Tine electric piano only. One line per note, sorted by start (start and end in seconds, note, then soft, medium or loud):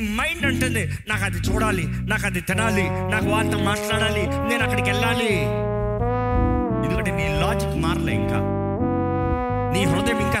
0.40 0.68 G#3 medium
0.40 0.68 B3 medium
0.40 0.69 C#4 medium
0.40 0.69 E4 medium
1.44 1.72 G#3 medium
1.44 1.72 B3 medium
1.44 1.73 C#4 medium
1.44 1.74 F#4 medium
3.19 3.63 G#3 medium
3.19 3.64 B3 medium
3.19 3.65 C#4 medium
3.23 3.65 E4 medium
6.33 6.86 G3 medium
6.33 6.86 B3 medium
6.33 6.43 C#4 soft
6.37 6.88 E4 medium
6.42 6.90 D4 medium
7.73 8.73 G3 medium
7.73 8.73 B3 medium
7.73 8.74 D4 medium
7.73 8.75 E4 medium
8.78 9.30 G#3 medium
8.78 9.31 B3 medium
8.78 9.31 C#4 medium
8.82 9.32 E4 medium
9.81 10.34 G#3 medium
9.81 10.35 B3 medium
9.81 10.36 C#4 medium
9.81 10.36 F#4 medium